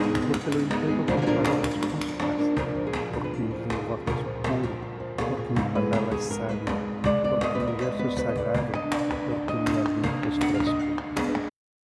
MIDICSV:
0, 0, Header, 1, 5, 480
1, 0, Start_track
1, 0, Tempo, 373599
1, 1389, Time_signature, 4, 2, 24, 8
1, 14773, End_track
2, 0, Start_track
2, 0, Title_t, "Nylon-string guitar"
2, 0, Program_c, 0, 24
2, 0, Note_on_c, 0, 56, 45
2, 0, Note_on_c, 0, 59, 48
2, 0, Note_on_c, 0, 63, 55
2, 0, Note_on_c, 0, 68, 55
2, 423, Note_off_c, 0, 68, 0
2, 426, Note_off_c, 0, 56, 0
2, 427, Note_off_c, 0, 63, 0
2, 431, Note_off_c, 0, 59, 0
2, 892, Note_on_c, 0, 56, 57
2, 899, Note_on_c, 0, 59, 56
2, 912, Note_on_c, 0, 63, 63
2, 919, Note_on_c, 0, 68, 61
2, 1118, Note_off_c, 0, 68, 0
2, 1130, Note_off_c, 0, 56, 0
2, 1133, Note_on_c, 0, 68, 60
2, 1134, Note_off_c, 0, 59, 0
2, 1134, Note_off_c, 0, 63, 0
2, 1149, Note_on_c, 0, 63, 52
2, 1158, Note_on_c, 0, 59, 48
2, 1159, Note_on_c, 0, 56, 53
2, 1371, Note_off_c, 0, 68, 0
2, 1377, Note_on_c, 0, 46, 79
2, 1379, Note_off_c, 0, 63, 0
2, 1381, Note_off_c, 0, 56, 0
2, 1381, Note_on_c, 0, 50, 79
2, 1383, Note_off_c, 0, 59, 0
2, 1386, Note_on_c, 0, 53, 81
2, 1391, Note_on_c, 0, 58, 83
2, 1403, Note_on_c, 0, 62, 88
2, 1403, Note_on_c, 0, 70, 91
2, 1488, Note_off_c, 0, 50, 0
2, 1491, Note_off_c, 0, 53, 0
2, 1497, Note_off_c, 0, 58, 0
2, 1500, Note_off_c, 0, 62, 0
2, 1503, Note_on_c, 0, 50, 52
2, 1507, Note_off_c, 0, 70, 0
2, 1507, Note_on_c, 0, 53, 53
2, 1512, Note_on_c, 0, 58, 58
2, 1515, Note_on_c, 0, 62, 56
2, 1522, Note_on_c, 0, 70, 60
2, 1548, Note_off_c, 0, 50, 0
2, 1551, Note_off_c, 0, 53, 0
2, 1556, Note_off_c, 0, 58, 0
2, 1558, Note_off_c, 0, 62, 0
2, 1563, Note_on_c, 0, 50, 68
2, 1566, Note_on_c, 0, 53, 73
2, 1567, Note_off_c, 0, 70, 0
2, 1571, Note_on_c, 0, 58, 75
2, 1573, Note_on_c, 0, 62, 69
2, 1582, Note_on_c, 0, 70, 74
2, 1603, Note_off_c, 0, 46, 0
2, 1610, Note_off_c, 0, 58, 0
2, 1611, Note_off_c, 0, 50, 0
2, 1613, Note_off_c, 0, 53, 0
2, 1614, Note_off_c, 0, 62, 0
2, 1618, Note_on_c, 0, 46, 75
2, 1621, Note_off_c, 0, 70, 0
2, 1626, Note_on_c, 0, 58, 89
2, 1627, Note_on_c, 0, 50, 81
2, 1629, Note_on_c, 0, 53, 82
2, 1630, Note_on_c, 0, 62, 87
2, 1637, Note_on_c, 0, 70, 89
2, 1850, Note_off_c, 0, 70, 0
2, 1852, Note_off_c, 0, 46, 0
2, 1856, Note_off_c, 0, 58, 0
2, 1857, Note_off_c, 0, 50, 0
2, 1858, Note_off_c, 0, 53, 0
2, 1858, Note_off_c, 0, 62, 0
2, 1874, Note_on_c, 0, 62, 49
2, 1878, Note_on_c, 0, 58, 50
2, 1891, Note_on_c, 0, 53, 46
2, 2331, Note_off_c, 0, 53, 0
2, 2332, Note_off_c, 0, 58, 0
2, 2336, Note_off_c, 0, 62, 0
2, 2819, Note_on_c, 0, 53, 54
2, 2836, Note_on_c, 0, 58, 51
2, 2845, Note_on_c, 0, 62, 59
2, 2851, Note_on_c, 0, 70, 58
2, 3048, Note_off_c, 0, 70, 0
2, 3051, Note_off_c, 0, 53, 0
2, 3052, Note_off_c, 0, 62, 0
2, 3060, Note_off_c, 0, 58, 0
2, 3063, Note_on_c, 0, 70, 55
2, 3068, Note_on_c, 0, 62, 56
2, 3079, Note_on_c, 0, 58, 52
2, 3090, Note_on_c, 0, 53, 51
2, 3293, Note_off_c, 0, 70, 0
2, 3294, Note_off_c, 0, 53, 0
2, 3295, Note_off_c, 0, 62, 0
2, 3297, Note_on_c, 0, 46, 66
2, 3301, Note_off_c, 0, 58, 0
2, 3309, Note_on_c, 0, 53, 43
2, 3315, Note_on_c, 0, 62, 44
2, 3318, Note_on_c, 0, 70, 77
2, 3327, Note_on_c, 0, 65, 45
2, 3530, Note_off_c, 0, 53, 0
2, 3535, Note_on_c, 0, 53, 54
2, 3678, Note_off_c, 0, 65, 0
2, 3683, Note_on_c, 0, 68, 65
2, 3780, Note_off_c, 0, 70, 0
2, 3795, Note_on_c, 0, 70, 77
2, 4024, Note_off_c, 0, 68, 0
2, 4029, Note_on_c, 0, 65, 43
2, 4148, Note_off_c, 0, 70, 0
2, 4164, Note_on_c, 0, 71, 66
2, 4284, Note_off_c, 0, 71, 0
2, 4284, Note_on_c, 0, 70, 75
2, 4489, Note_off_c, 0, 53, 0
2, 4505, Note_on_c, 0, 53, 51
2, 4744, Note_off_c, 0, 65, 0
2, 4770, Note_on_c, 0, 68, 74
2, 5189, Note_off_c, 0, 46, 0
2, 5198, Note_off_c, 0, 62, 0
2, 5220, Note_on_c, 0, 46, 67
2, 5222, Note_off_c, 0, 70, 0
2, 5237, Note_on_c, 0, 70, 80
2, 5444, Note_off_c, 0, 53, 0
2, 5459, Note_on_c, 0, 53, 51
2, 5715, Note_off_c, 0, 68, 0
2, 5948, Note_off_c, 0, 70, 0
2, 5962, Note_on_c, 0, 70, 70
2, 6194, Note_on_c, 0, 65, 46
2, 6406, Note_off_c, 0, 53, 0
2, 6422, Note_on_c, 0, 53, 55
2, 6660, Note_off_c, 0, 46, 0
2, 6667, Note_off_c, 0, 65, 0
2, 6667, Note_on_c, 0, 47, 57
2, 6675, Note_on_c, 0, 68, 74
2, 6884, Note_off_c, 0, 70, 0
2, 6899, Note_on_c, 0, 70, 85
2, 6900, Note_off_c, 0, 47, 0
2, 6905, Note_on_c, 0, 46, 60
2, 7127, Note_off_c, 0, 46, 0
2, 7132, Note_on_c, 0, 44, 65
2, 7138, Note_off_c, 0, 53, 0
2, 7143, Note_on_c, 0, 56, 43
2, 7148, Note_off_c, 0, 68, 0
2, 7151, Note_on_c, 0, 59, 44
2, 7157, Note_on_c, 0, 63, 47
2, 7379, Note_off_c, 0, 56, 0
2, 7380, Note_off_c, 0, 70, 0
2, 7384, Note_on_c, 0, 56, 58
2, 7392, Note_on_c, 0, 71, 77
2, 7623, Note_off_c, 0, 71, 0
2, 7623, Note_on_c, 0, 70, 86
2, 7851, Note_off_c, 0, 70, 0
2, 7857, Note_on_c, 0, 68, 74
2, 8097, Note_off_c, 0, 68, 0
2, 8102, Note_on_c, 0, 70, 85
2, 8329, Note_off_c, 0, 56, 0
2, 8333, Note_off_c, 0, 70, 0
2, 8333, Note_on_c, 0, 71, 87
2, 8345, Note_on_c, 0, 56, 54
2, 9029, Note_off_c, 0, 44, 0
2, 9035, Note_off_c, 0, 56, 0
2, 9038, Note_off_c, 0, 59, 0
2, 9041, Note_off_c, 0, 63, 0
2, 9058, Note_off_c, 0, 71, 0
2, 9063, Note_on_c, 0, 56, 66
2, 9063, Note_on_c, 0, 74, 93
2, 9290, Note_off_c, 0, 74, 0
2, 9298, Note_on_c, 0, 59, 56
2, 9306, Note_on_c, 0, 74, 76
2, 9537, Note_off_c, 0, 74, 0
2, 9542, Note_on_c, 0, 75, 90
2, 9700, Note_on_c, 0, 71, 83
2, 9853, Note_off_c, 0, 71, 0
2, 9859, Note_on_c, 0, 70, 75
2, 10024, Note_off_c, 0, 70, 0
2, 10024, Note_on_c, 0, 71, 86
2, 10183, Note_off_c, 0, 75, 0
2, 10249, Note_off_c, 0, 59, 0
2, 10254, Note_off_c, 0, 71, 0
2, 10265, Note_on_c, 0, 59, 57
2, 10272, Note_on_c, 0, 71, 86
2, 10500, Note_off_c, 0, 71, 0
2, 10515, Note_on_c, 0, 71, 88
2, 10652, Note_on_c, 0, 75, 66
2, 10757, Note_off_c, 0, 75, 0
2, 10757, Note_on_c, 0, 74, 96
2, 10957, Note_off_c, 0, 56, 0
2, 10957, Note_off_c, 0, 59, 0
2, 10983, Note_on_c, 0, 58, 62
2, 10990, Note_off_c, 0, 71, 0
2, 11229, Note_on_c, 0, 62, 59
2, 11231, Note_off_c, 0, 74, 0
2, 11241, Note_on_c, 0, 75, 87
2, 11471, Note_off_c, 0, 75, 0
2, 11471, Note_on_c, 0, 74, 86
2, 11711, Note_on_c, 0, 71, 77
2, 11932, Note_off_c, 0, 74, 0
2, 11947, Note_on_c, 0, 74, 93
2, 11949, Note_off_c, 0, 71, 0
2, 12181, Note_off_c, 0, 62, 0
2, 12184, Note_off_c, 0, 74, 0
2, 12189, Note_on_c, 0, 75, 97
2, 12197, Note_on_c, 0, 62, 58
2, 12449, Note_on_c, 0, 65, 44
2, 12879, Note_off_c, 0, 58, 0
2, 12885, Note_off_c, 0, 62, 0
2, 12891, Note_off_c, 0, 65, 0
2, 12896, Note_off_c, 0, 75, 0
2, 12901, Note_on_c, 0, 77, 104
2, 12910, Note_on_c, 0, 58, 70
2, 13160, Note_on_c, 0, 62, 60
2, 13386, Note_off_c, 0, 77, 0
2, 13391, Note_on_c, 0, 78, 92
2, 13544, Note_off_c, 0, 78, 0
2, 13549, Note_on_c, 0, 77, 101
2, 13696, Note_off_c, 0, 77, 0
2, 13701, Note_on_c, 0, 75, 94
2, 13866, Note_off_c, 0, 75, 0
2, 13866, Note_on_c, 0, 77, 97
2, 14101, Note_off_c, 0, 62, 0
2, 14117, Note_on_c, 0, 62, 58
2, 14339, Note_on_c, 0, 68, 90
2, 14355, Note_off_c, 0, 62, 0
2, 14365, Note_on_c, 0, 59, 59
2, 14491, Note_on_c, 0, 71, 73
2, 14573, Note_off_c, 0, 58, 0
2, 14575, Note_off_c, 0, 71, 0
2, 14575, Note_on_c, 0, 70, 103
2, 14583, Note_off_c, 0, 59, 0
2, 14589, Note_on_c, 0, 58, 65
2, 14773, Note_off_c, 0, 58, 0
2, 14773, Note_off_c, 0, 68, 0
2, 14773, Note_off_c, 0, 70, 0
2, 14773, Note_off_c, 0, 77, 0
2, 14773, End_track
3, 0, Start_track
3, 0, Title_t, "Cajon"
3, 191, Note_on_c, 9, 36, 73
3, 320, Note_off_c, 9, 36, 0
3, 909, Note_on_c, 9, 38, 94
3, 1037, Note_off_c, 9, 38, 0
3, 1387, Note_on_c, 9, 36, 92
3, 1515, Note_off_c, 9, 36, 0
3, 1637, Note_on_c, 9, 38, 33
3, 1765, Note_off_c, 9, 38, 0
3, 1857, Note_on_c, 9, 38, 107
3, 1986, Note_off_c, 9, 38, 0
3, 2095, Note_on_c, 9, 36, 66
3, 2095, Note_on_c, 9, 38, 29
3, 2223, Note_off_c, 9, 36, 0
3, 2223, Note_off_c, 9, 38, 0
3, 2822, Note_on_c, 9, 38, 96
3, 2950, Note_off_c, 9, 38, 0
3, 3298, Note_on_c, 9, 36, 92
3, 3426, Note_off_c, 9, 36, 0
3, 3770, Note_on_c, 9, 38, 90
3, 3898, Note_off_c, 9, 38, 0
3, 4027, Note_on_c, 9, 36, 69
3, 4155, Note_off_c, 9, 36, 0
3, 4756, Note_on_c, 9, 36, 65
3, 4756, Note_on_c, 9, 38, 86
3, 4884, Note_off_c, 9, 36, 0
3, 4884, Note_off_c, 9, 38, 0
3, 4997, Note_on_c, 9, 38, 26
3, 5125, Note_off_c, 9, 38, 0
3, 5234, Note_on_c, 9, 36, 95
3, 5362, Note_off_c, 9, 36, 0
3, 5709, Note_on_c, 9, 38, 97
3, 5837, Note_off_c, 9, 38, 0
3, 5954, Note_on_c, 9, 36, 68
3, 5954, Note_on_c, 9, 38, 25
3, 6083, Note_off_c, 9, 36, 0
3, 6083, Note_off_c, 9, 38, 0
3, 6661, Note_on_c, 9, 36, 57
3, 6661, Note_on_c, 9, 38, 92
3, 6789, Note_off_c, 9, 36, 0
3, 6789, Note_off_c, 9, 38, 0
3, 7149, Note_on_c, 9, 36, 91
3, 7277, Note_off_c, 9, 36, 0
3, 7617, Note_on_c, 9, 38, 101
3, 7746, Note_off_c, 9, 38, 0
3, 7856, Note_on_c, 9, 36, 68
3, 7856, Note_on_c, 9, 38, 28
3, 7985, Note_off_c, 9, 36, 0
3, 7985, Note_off_c, 9, 38, 0
3, 8569, Note_on_c, 9, 36, 63
3, 8569, Note_on_c, 9, 38, 92
3, 8697, Note_off_c, 9, 36, 0
3, 8697, Note_off_c, 9, 38, 0
3, 9043, Note_on_c, 9, 36, 92
3, 9172, Note_off_c, 9, 36, 0
3, 9523, Note_on_c, 9, 38, 98
3, 9651, Note_off_c, 9, 38, 0
3, 9765, Note_on_c, 9, 36, 70
3, 9765, Note_on_c, 9, 38, 27
3, 9893, Note_off_c, 9, 36, 0
3, 9893, Note_off_c, 9, 38, 0
3, 10007, Note_on_c, 9, 38, 72
3, 10136, Note_off_c, 9, 38, 0
3, 10492, Note_on_c, 9, 36, 63
3, 10620, Note_off_c, 9, 36, 0
3, 10737, Note_on_c, 9, 36, 65
3, 10865, Note_off_c, 9, 36, 0
3, 10978, Note_on_c, 9, 36, 91
3, 11107, Note_off_c, 9, 36, 0
3, 11458, Note_on_c, 9, 38, 98
3, 11587, Note_off_c, 9, 38, 0
3, 11697, Note_on_c, 9, 36, 70
3, 11697, Note_on_c, 9, 38, 26
3, 11825, Note_off_c, 9, 36, 0
3, 11825, Note_off_c, 9, 38, 0
3, 12415, Note_on_c, 9, 36, 65
3, 12415, Note_on_c, 9, 38, 94
3, 12543, Note_off_c, 9, 36, 0
3, 12543, Note_off_c, 9, 38, 0
3, 12894, Note_on_c, 9, 36, 99
3, 13023, Note_off_c, 9, 36, 0
3, 13373, Note_on_c, 9, 38, 99
3, 13502, Note_off_c, 9, 38, 0
3, 13621, Note_on_c, 9, 36, 69
3, 13749, Note_off_c, 9, 36, 0
3, 14346, Note_on_c, 9, 36, 59
3, 14346, Note_on_c, 9, 38, 96
3, 14474, Note_off_c, 9, 36, 0
3, 14474, Note_off_c, 9, 38, 0
3, 14773, End_track
4, 0, Start_track
4, 0, Title_t, "Muted nylon-string guitar strokes"
4, 435, Note_on_c, 9, 29, 75
4, 564, Note_off_c, 9, 29, 0
4, 2341, Note_on_c, 9, 29, 71
4, 2469, Note_off_c, 9, 29, 0
4, 14773, End_track
5, 0, Start_track
5, 0, Title_t, "Drums"
5, 195, Note_on_c, 9, 39, 75
5, 323, Note_off_c, 9, 39, 0
5, 437, Note_on_c, 9, 39, 81
5, 565, Note_off_c, 9, 39, 0
5, 672, Note_on_c, 9, 39, 77
5, 801, Note_off_c, 9, 39, 0
5, 1390, Note_on_c, 9, 39, 49
5, 1519, Note_off_c, 9, 39, 0
5, 1870, Note_on_c, 9, 39, 80
5, 1999, Note_off_c, 9, 39, 0
5, 2110, Note_on_c, 9, 39, 84
5, 2238, Note_off_c, 9, 39, 0
5, 2347, Note_on_c, 9, 39, 73
5, 2476, Note_off_c, 9, 39, 0
5, 2589, Note_on_c, 9, 39, 81
5, 2717, Note_off_c, 9, 39, 0
5, 11457, Note_on_c, 9, 39, 79
5, 11585, Note_off_c, 9, 39, 0
5, 11701, Note_on_c, 9, 39, 42
5, 11830, Note_off_c, 9, 39, 0
5, 12183, Note_on_c, 9, 39, 46
5, 12312, Note_off_c, 9, 39, 0
5, 12423, Note_on_c, 9, 39, 77
5, 12551, Note_off_c, 9, 39, 0
5, 12665, Note_on_c, 9, 39, 50
5, 12794, Note_off_c, 9, 39, 0
5, 13148, Note_on_c, 9, 39, 47
5, 13276, Note_off_c, 9, 39, 0
5, 13381, Note_on_c, 9, 39, 80
5, 13509, Note_off_c, 9, 39, 0
5, 13624, Note_on_c, 9, 39, 46
5, 13752, Note_off_c, 9, 39, 0
5, 14109, Note_on_c, 9, 39, 46
5, 14238, Note_off_c, 9, 39, 0
5, 14350, Note_on_c, 9, 39, 84
5, 14479, Note_off_c, 9, 39, 0
5, 14583, Note_on_c, 9, 39, 49
5, 14712, Note_off_c, 9, 39, 0
5, 14773, End_track
0, 0, End_of_file